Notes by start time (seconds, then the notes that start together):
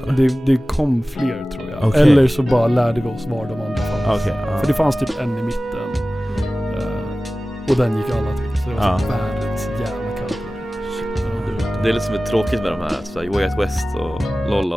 Already playing: C#2 C#3 C#4 E4 B4 E5
0.07 E4 G#4
0.28 closed hi-hat
0.72 kick, closed hi-hat
1.15 F#3 C#4 G#4 A4 E5
1.60 B4 D#5
1.81 A4 C#5
2.04 G#4 B4
2.25 F#4 A4
2.46 D#3 G3 C#4 D#4 G4 B4 F#5
2.68 D#4 F#4
3.35 D#5
3.75 G#1 G#3 B3 D#4 F#4 G#4 A#5, kick, crash
3.80 B4 F#5
4.20 closed hi-hat
4.45 C#5
4.64 D#5, closed hi-hat
5.07 B4, snare, closed hi-hat
5.51 closed hi-hat
5.94 G1, kick, closed hi-hat
6.35 G#1 G#3 D#4 A#4, kick, closed hi-hat
6.41 B3 A#4 D#5
6.80 closed hi-hat
7.25 closed hi-hat
7.68 G#4, muted fingered electric bass stroke, snare, closed hi-hat
8.11 C#2, closed hi-hat
8.55 kick, closed hi-hat
8.97 G#1 G#3 D#4 G#4, kick, closed hi-hat
9.02 B3 C#5 F5
9.10 F#5
9.41 closed hi-hat
9.86 B4, closed hi-hat
10.28 A#4, snare, closed hi-hat
10.72 closed hi-hat
11.16 G1, kick, closed hi-hat
11.57 G#1 G#3 D#4 A#4, kick, closed hi-hat
11.62 B4 D#5 F5
12.02 closed hi-hat
12.47 kick, closed hi-hat
12.89 muted fingered electric bass stroke, snare, closed hi-hat
13.33 C#2 F#5, closed hi-hat
13.76 A#5, kick, closed hi-hat
14.18 C#2 B2 B3 C#4 E4, kick, closed hi-hat
14.22 B4 C#5 D#5